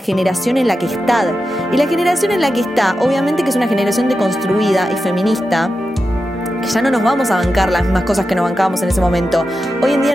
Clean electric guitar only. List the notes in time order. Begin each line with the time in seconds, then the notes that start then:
0.12 F3 C5
0.30 A4
0.48 D4
0.66 A4
0.85 A3
1.03 C5
1.21 D4
1.40 A4
1.58 F3 C5
1.77 A4
1.95 D4
2.13 A4
2.31 A3
2.50 C5
2.67 D4
2.86 A4
3.05 F3 D5
3.23 G4
3.41 D#4
3.59 G4
3.77 A#3
3.96 D5
4.14 D#4
4.32 G4
4.51 F3 D5
4.69 G4
4.87 D#4
5.06 G4
5.24 A#3
5.42 D5
5.60 D#4
5.78 G4
5.97 F3 A4
6.15 D4
6.34 A#3
6.52 D4
6.70 A#3
6.89 A4
7.07 A#3
7.26 D4
7.44 F3 A4
7.62 D4
7.81 A#3
7.99 D4
8.17 A#3
8.35 A4
8.54 A#3
8.72 D4
8.90 F3 C5
9.08 G4
9.27 E4
9.45 G4
9.63 A#3
9.82 C5
10.00 E4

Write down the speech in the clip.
generación en la que está. Y la generación en la que está, obviamente que es una generación deconstruida y feminista, que ya no nos vamos a bancar las mismas cosas que nos bancábamos en ese momento. Hoy en día